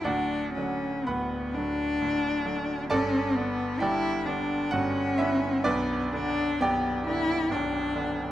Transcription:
<<
  \new Staff \with { instrumentName = "Cello" } { \time 3/4 \key g \lydian \tempo 4 = 66 d'8 cis'8 b8 d'4. | cis'8 b8 e'8 d'8 cis'4 | b8 d'8 b8 e'8 d'4 | }
  \new Staff \with { instrumentName = "Grand piano" } { \time 3/4 \key g \lydian <fis' d'' fis''>4 <b' fis'' b''>4. r8 | <a' d'' a''>4 <g' d'' g''>4 <fis' fis''>8 <e' e''>8 | <d' b' d''>4 <g' d'' g''>4. r8 | }
  \new Staff \with { instrumentName = "Grand piano" } { \clef bass \time 3/4 \key g \lydian <d,, d,>8 <d fis d'>8 <d,, d,>8 <d fis d'>8 <d,, d,>8 <d fis d'>8 | <g,, g,>8 <d b d'>8 <g,, g,>8 <d b d'>8 <g,, g,>8 <d b d'>8 | <b,,, b,,>8 <d b d'>8 <b,,, b,,>8 <d b d'>8 <b,,, b,,>8 <d b d'>8 | }
>>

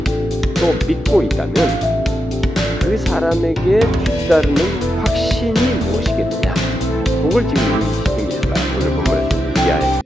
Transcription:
<<
  \new Staff \with { instrumentName = "Marimba" } { \time 4/4 \key e \phrygian \tempo 4 = 120 a'4 b'4 d''4 f''8 e''8~ | e''4 d''8 c''4. r4 | d''2 e''2 | e''2 c''4. r8 |
d''2 e''4 g''8 g''8 | }
  \new Staff \with { instrumentName = "Analog polysynth" } { \time 4/4 \key e \phrygian r1 | r1 | r8. <c' e' g'>16 <e' b'>16 r16 <b e' a'>8 r8 <b e' a'>16 r4 r16 | r8. <c' e' g'>16 <e' a' c''>16 r16 <c' e' a'>8 <c' e' g'>16 <c' e' a'>16 r16 <c' e' a'>16 <c' e' g'>8 r8 |
r1 | }
  \new Staff \with { instrumentName = "FM electric piano" } { \time 4/4 \key e \phrygian <c' d' f' g'>8 <c' d' f' g'>8 <c' d' f' a'>8 <c' d' f' g'>8 <c' d' f' a'>8 <c' d' f' g'>8 <c' d' f' g'>8 <c' d' f' g'>8 | <c' d' f' a'>8 <c' d' f' g'>8 <c' d' f' a'>8 <c' d' f' g'>8 <c' d' f' a'>8 <c' d' f' a'>8 <c' d' f' g' g''>8 <c' d' f' a' b''>8 | <b e' a' b'>8 <b e' a' b'>8 <b e' a' b'>8 <b e' a' b'>8 <b e' a' d''>8 <b e' a' b'>8 <b e' a' b'>8 <b e' a' b'>8 | <c' e' a' c''>8 <c' e' a' b'>8 <c' e' a' c''>8 <c' e' a' c''>8 <c' e' a' c''>8 <c' e' a' c''>8 <c' e' a' c''>8 <c' e' a' c''>8 |
<d' e' g' c''>8 <d' e' g' c''>8 <d' e' g' c''>8 <d' e' g' c''>8 <d' e' g' c''>8 <d' e' g' c''>8 <d' e' g' a'>8 <d' e' g' c''>8 | }
  \new Staff \with { instrumentName = "FM electric piano" } { \clef bass \time 4/4 \key e \phrygian a,4. r2 r8 | a,4. r2 r8 | e4. r2 r8 | a,4. r2 r8 |
c4. r2 r8 | }
  \new Staff \with { instrumentName = "String machine" } { \time 4/4 \key e \phrygian << { r1 | r1 | <e a>1~ | <e a>1 |
<c d' e'>1 | } \\ { r1 | r1 | b1 | c'1 |
g'1 | } >> }
  \new Staff \with { instrumentName = "Fingered electric bass" } { \clef bass \time 4/4 \key e \phrygian a,,4 a,,8 b,,8 a,,8 a,,8 a,,8 a,,8 | a,,4 a,,8 b,,8 a,,8 a,,8 a,,8 a,,8 | e,,8 r16 e,,16 e,,8 f,,8 e,,8 e,,8 e,,8 e,,8 | a,,8 r16 a,,16 a,,8 b,,8 a,,8 a,,8 a,,8 a,,8 |
c,8 r16 c,16 c,8 d,8 c,8 c,8 c,8 c,8 | }
  \new DrumStaff \with { instrumentName = "Drums" } \drummode { \time 4/4 <hh bd>8 hh16 bd16 <hh sn>8 <hh bd>8 <hh bd>8 <hh bd>8 <hh sn>16 hh16 hh8 | <hh bd>8 hh16 bd16 <hh sn>8 <hh bd>8 <hh bd>8 hh8 tommh8 toml16 tomfh16 | <cymc bd>16 hh16 hh16 bd16 <hh sn>8 hh8 <hh bd>8 <hh bd>8 <hh sn>8 hho16 hh16 | <hh bd>8 hh16 bd16 <hh sn>8 hh8 <hh bd>8 hh8 <hh sn>8 hho16 hh16 |
<hh bd>16 hh16 hh16 bd16 <hh sn>8 hh8 <hh bd>8 <hh bd>8 <hh sn>8 hho16 hh16 | }
>>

